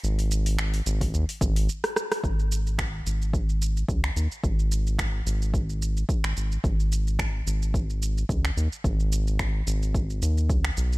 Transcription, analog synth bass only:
X:1
M:4/4
L:1/16
Q:"Swing 16ths" 1/4=109
K:G#m
V:1 name="Analog synth bass" clef=bass
G,,,6 G,,,2 D,, z G,,,2 z4 | G,,,6 G,,,6 C,,2 D,, z | G,,,6 G,,,6 z G,,, G,,,2 | G,,,6 G,,,6 C,,2 D,, z |
G,,,6 G,,,4 D,,2 C,,2 B,,,2 |]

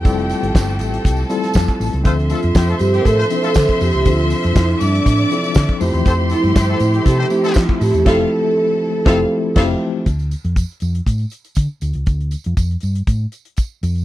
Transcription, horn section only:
X:1
M:4/4
L:1/16
Q:1/4=120
K:Dm
V:1 name="Horn section"
z16 | [FAc] z [A,FA] z [CEG] [A,FA] z [CEG] [A,FA] [FAc] z [A,FA] z4 | z16 | [GAc] z [CEA] z [CEG] [CEA] z [CEG] [CEA] [GAc] z [CEA] z4 |
[CEA]2 z6 [CEA]2 z2 [CEA]2 z2 | z16 | z16 |]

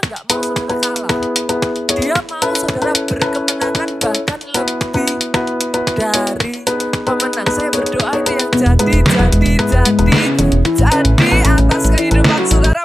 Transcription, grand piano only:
X:1
M:4/4
L:1/16
Q:1/4=113
K:E
V:1 name="Grand piano"
z2 [B,EGB]3 [B,EGB]3 [B,EGB]3 [B,EGB]3 [B,EGc] z | z2 [CEAB]3 [CEAB]3 [CEAB]3 [CEAB]3 [CEAc] z | z2 [B,EFB]3 [B,EFB]3 [B,EFB]3 [B,EFB]3 [B,EFc] z | z2 [B,DGB]3 [B,DGB]3 [B,DGB]2 [B,DGc]3 [B,DGc] [B,EGB]2- |
[B,EGB]2 [B,EGB]3 [B,EGB]3 [B,EGB]3 [B,EGB]3 [B,EGc] z | z2 [CEAB]3 [CEAB]3 [CEAB]3 [CEAB]3 [CEAc] z |]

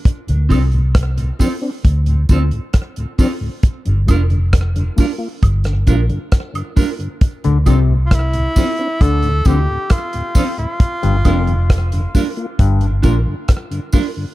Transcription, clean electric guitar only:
X:1
M:4/4
L:1/8
Q:1/4=67
K:Dm
V:1 name="Clean electric guitar"
z [CFA] z [CFA] z [CFA] z [CFA] | z [DFB] z [DFB] z [DFB] z [DFB] | z [CFA] z [CFA] z [CFA] z [CFA] | z [DFB] z [DFB] z [DFB] z [DFB] |]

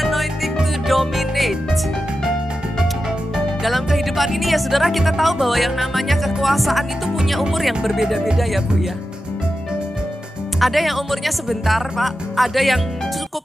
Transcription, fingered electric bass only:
X:1
M:4/4
L:1/16
Q:1/4=109
K:C
V:1 name="Fingered electric bass" clef=bass
_A,,,3 _E,, E,,3 E,, A,,,3 E,, A,,,3 _D,, | D,,3 A,,, A,,,3 A,,, G,,,3 D,, G,,,3 D,, | C,,3 G,, G,,3 G,, C,,3 G,, C,,3 G,, | C,,3 G,, G,,3 G,, C,,3 G,, C,,3 G,, |
[K:Am] z16 | z16 |]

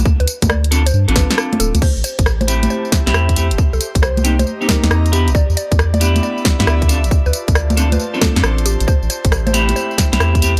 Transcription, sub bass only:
X:1
M:4/4
L:1/16
Q:"Swing 16ths" 1/4=136
K:Am
V:1 name="Sub bass" clef=bass
z D,, z D,,4- D,, G,, A,,,2 z3 D,,, D,, | z A,,, z A,,,4- A,,, z3 C,, E,,3 E,,, | z C,, z C,,4- C,, z3 _E,, =E,,3 B,,, | z E,, z E,,4- E,, z3 G,, D,,3 A,,, |
z D,, z D,,4- D,, z3 F,, A,,,3 A,,, | z A,,, z A,,,4- A,,, z3 C,, E,,3 z |]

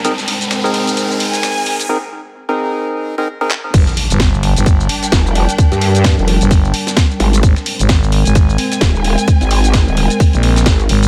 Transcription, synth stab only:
X:1
M:4/4
L:1/16
Q:"Swing 16ths" 1/4=130
K:Gphr
V:1 name="Synth stab"
[CEAB] z4 [CEAB]8- [CEAB]3 | [CEAB] z4 [CEAB]6 [CEAB] z [CEAB] z2 | z16 | z16 |
z16 | z16 |]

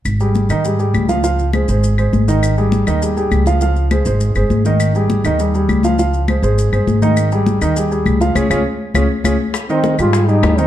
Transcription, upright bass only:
X:1
M:4/4
L:1/8
Q:1/4=202
K:Ab
V:1 name="Upright bass" clef=bass
A,,,3 A,,3 D,,2- | D,,3 A,,,3 A,,,2- | A,,,3 E,,3 D,,2- | D,,3 A,,,2 G,,, A,,,2- |
A,,,3 E,,3 D,,2- | D,,3 A,,,2 G,,, A,,,2- | A,,,3 E,,3 D,,2 | D,, D,, z2 D,, z D,, z |
z3 A,,3 E,,2 |]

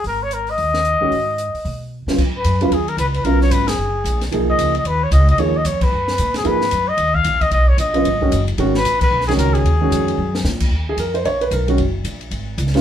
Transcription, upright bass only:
X:1
M:4/4
L:1/8
Q:"Swing" 1/4=225
K:Abdor
V:1 name="Upright bass" clef=bass
A,,,4 E,,3 z | A,,3 z C,3 =A,, | [K:D#m] G,,2 F,,2 D,,2 C,,2 | B,,,2 G,,,2 F,,,2 A,,,2 |
B,,,2 C,,2 D,,2 C,,2 | D,,2 E,,2 F,,2 A,,2 | G,,2 F,,2 D,,2 A,,,2 | B,,,2 A,,,2 G,,,2 F,,,2 |
G,,,2 A,,,2 B,,,2 C,,2 | D,,2 E,,2 F,,2 A,,2 | [K:Ebm] ^D,,2 ^E,,2 ^A,,,2 C,,2 | ^F,,,2 ^A,,,2 ^G,,,2 ^C,,2 |]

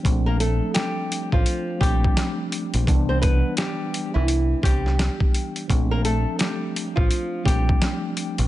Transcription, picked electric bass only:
X:1
M:4/4
L:1/16
Q:"Swing 16ths" 1/4=85
K:Bb
V:1 name="Picked electric bass" clef=bass
B,,,4 z3 A,,, z2 B,,,2 z3 B,,, | C,,4 z3 C,,3 C,,3 z3 | B,,,4 z3 A,,, z2 B,,,2 z3 B,,, |]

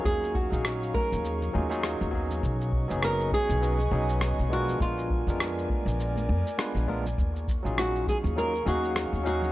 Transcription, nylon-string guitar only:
X:1
M:4/4
L:1/8
Q:"Swing 16ths" 1/4=101
K:Ebm
V:1 name="Nylon-string guitar"
A G2 B4 z | z2 B ^G4 ^F | F6 z2 | z2 G A B G2 G |]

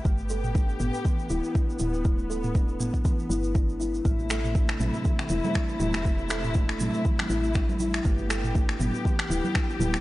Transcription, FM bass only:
X:1
M:4/4
L:1/8
Q:"Swing 16ths" 1/4=120
K:Gmix
V:1 name="FM bass" clef=bass
G,,,3 G,,, z D,,, z D,,,- | D,,,3 G,,, z G,,,3 | A,,,3 A,,, z E,,, z E,,,- | E,,,3 A,,, z A,,,3 |
G,,,3 G,,, z D,,, z D,,, |]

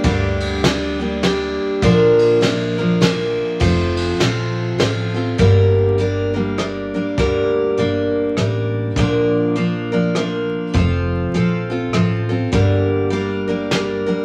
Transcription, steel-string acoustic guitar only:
X:1
M:3/4
L:1/8
Q:"Swing" 1/4=101
K:Gm
V:1 name="Steel-string acoustic guitar"
[G,,D,G,B,DG]2 [G,B,DG] [G,B,DG] [G,B,DG]2 | [B,,D,F,B,DB]2 [F,B,DB] [F,B,DB] [F,B,DB]2 | [F,CFA]2 [F,CFA]2 [F,CFA] [CFA] | [G,,D,G,B,DB]2 [G,B,DB] [G,B,DB] [G,B,DB] [G,B,DB] |
[G,,D,G,B,DB]2 [G,B,DB]2 [G,B,DB]2 | [B,,D,F,B,DB]2 [F,B,DB] [F,B,DB] [F,B,DB]2 | [F,CFA]2 [F,CFA] [CFA] [F,CFA] [CFA] | [G,,D,G,B,DB]2 [G,B,DB] [G,B,DB] [G,B,DB] [G,B,DB] |]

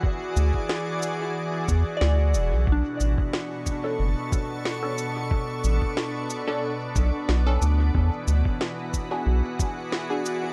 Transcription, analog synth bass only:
X:1
M:4/4
L:1/16
Q:"Swing 16ths" 1/4=91
K:Bdor
V:1 name="Analog synth bass" clef=bass
z2 D,, z6 z E,, z D,,2 E,,, B,,, | B,,, z A,,, z4 z F,,, z6 z | z2 A,,, z6 z B,,, z B,,,2 D,,2 | E,, z D,, z4 z B,,, z6 z |]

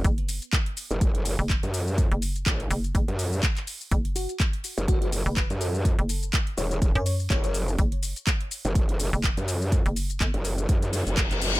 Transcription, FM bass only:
X:1
M:4/4
L:1/16
Q:"Swing 16ths" 1/4=124
K:F#m
V:1 name="FM bass" clef=bass
F,,,3 z8 F,,,2 z3 | z F,,,3 z2 F,,,2 F,,, z6 z | F,,,3 z8 F,,,2 z3 | z F,,,3 z4 z F,,3 z4 |
F,,,3 z8 F,,,2 z3 | z F,,,3 =G,,, z8 z3 |]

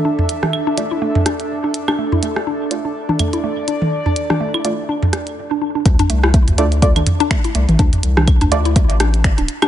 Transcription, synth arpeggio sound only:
X:1
M:4/4
L:1/16
Q:"Swing 16ths" 1/4=124
K:Dm
V:1 name="Synth arpeggio sound"
D z2 D z D A, E A, z D z2 D z D | A, E A, z D z2 D z D A, E A, z D z | z D z D A, E A, z D z4 D D D | z D A, E A, z D z2 D z D A, E A, z |
D z2 D z D A, E A, z D z2 D z D |]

